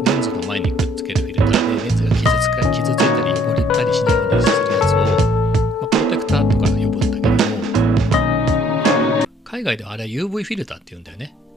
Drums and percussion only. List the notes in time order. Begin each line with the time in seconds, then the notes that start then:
0.06 snare, closed hi-hat
0.42 closed hi-hat
0.64 kick
0.79 kick, closed hi-hat
1.15 kick, closed hi-hat
1.38 kick
1.53 snare, closed hi-hat
1.77 snare
1.90 closed hi-hat
2.11 kick, snare
2.26 kick, closed hi-hat
2.62 kick, closed hi-hat
3.00 snare, closed hi-hat
3.36 closed hi-hat
3.58 kick
3.74 closed hi-hat
4.09 kick, closed hi-hat
4.46 snare, closed hi-hat
4.70 snare
4.82 closed hi-hat
5.05 snare
5.18 kick, closed hi-hat
5.55 kick, closed hi-hat
5.92 snare, closed hi-hat
6.29 closed hi-hat
6.50 kick
6.65 kick, closed hi-hat
7.01 kick, closed hi-hat
7.24 kick
7.39 snare, closed hi-hat
7.62 snare
7.75 closed hi-hat
7.97 kick, snare
8.11 kick, closed hi-hat
8.48 kick, closed hi-hat
8.85 snare, closed hi-hat
9.21 closed hi-hat